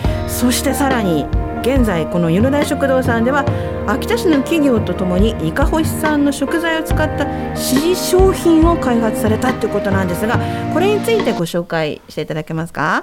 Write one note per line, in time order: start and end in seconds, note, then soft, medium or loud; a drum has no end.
0.04 1.29 D#2 medium
0.04 1.29 A#2 soft
0.04 6.87 D#3 medium
0.04 0.86 A#3 medium
0.04 3.45 A#3 soft
0.04 0.86 D#4 medium
0.04 0.86 F4 medium
0.04 6.88 F4 medium
0.04 0.86 A#4 medium
0.04 kick medium
0.04 floor tom medium
0.04 crash medium
0.08 0.72 D#5 medium
0.71 0.90 G5 medium
0.90 2.53 A#3 medium
0.90 2.53 D#4 medium
0.90 2.53 F4 soft
0.90 2.54 G#4 medium
0.90 1.51 F5 loud
0.90 cross-stick medium
1.33 1.94 D#2 medium
1.33 kick medium
1.33 floor tom soft
1.57 1.66 F5 medium
1.76 2.38 D#5 loud
1.76 kick medium
1.76 floor tom soft
2.20 3.44 F2 medium
2.40 floor tom medium
2.44 2.67 D#5 medium
2.62 3.21 F5 medium
2.62 cross-stick loud
3.05 3.45 A#3 medium
3.05 3.46 D#4 medium
3.05 3.45 F4 medium
3.05 3.46 A#4 medium
3.05 floor tom medium
3.22 3.30 D#5 medium
3.28 3.51 D5 medium
3.47 4.72 D#2 medium
3.47 4.72 A#2 medium
3.47 6.87 G#3 medium
3.47 4.29 A#3 medium
3.47 4.29 D#4 medium
3.47 4.29 F4 medium
3.47 4.29 C5 medium
3.47 4.14 C5 medium
3.47 floor tom loud
4.13 4.34 A#4 medium
4.33 5.96 A#3 medium
4.33 5.97 D#4 medium
4.33 5.97 F4 medium
4.33 5.97 C5 medium
4.33 4.98 D5 medium
4.33 cross-stick medium
4.76 5.58 D#2 medium
4.76 floor tom medium
4.97 6.26 D#5 medium
5.19 kick medium
5.19 floor tom soft
5.62 6.44 D#2 loud
5.62 kick medium
5.84 floor tom soft
6.05 cross-stick loud
6.47 6.88 A#3 medium
6.47 6.88 D#4 medium
6.47 6.88 F4 medium
6.47 6.88 C5 medium
6.89 8.15 D#2 loud
6.89 10.30 D#3 medium
6.89 8.16 D#3 medium
6.89 10.29 C4 medium
6.89 7.72 C4 medium
6.89 7.72 D#4 medium
6.89 10.29 G4 medium
6.89 7.72 G4 medium
6.89 7.73 C5 medium
6.89 7.51 G5 loud
6.89 kick medium
6.89 floor tom loud
6.89 riser medium
7.56 8.37 D#5 medium
7.76 9.39 C4 medium
7.76 9.39 D#4 medium
7.76 9.39 G4 medium
7.76 9.39 A#4 medium
7.76 cross-stick medium
8.19 10.29 D#2 medium
8.19 kick medium
8.19 floor tom medium
8.43 8.67 D#5 medium
8.62 9.50 C5 loud
8.62 kick medium
8.62 floor tom medium
9.27 floor tom medium
9.49 9.70 D#5 medium
9.49 cross-stick loud
9.70 10.36 D#5 medium
9.91 10.32 C4 medium
9.91 10.32 D#4 medium
9.91 10.32 G4 medium
9.91 10.32 A#4 medium
9.91 floor tom medium
10.33 11.40 A#2 loud
10.33 11.40 F3 medium
10.33 11.15 A#3 medium
10.33 11.40 A#3 medium
10.33 11.15 D4 medium
10.33 11.40 D4 medium
10.33 11.15 F4 medium
10.33 11.15 A#4 medium
10.33 11.40 F5 medium
10.33 floor tom loud
11.19 11.40 A#3 medium
11.19 11.40 D4 medium
11.19 11.40 F4 medium
11.19 11.40 A#4 medium
11.19 cross-stick medium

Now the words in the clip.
そしてさらに現在この湯の台食堂さんでは秋田市の企業とともにニカホシ産の食材を使った新商品を開発されたということなんですがこれについてご紹介していただけますか？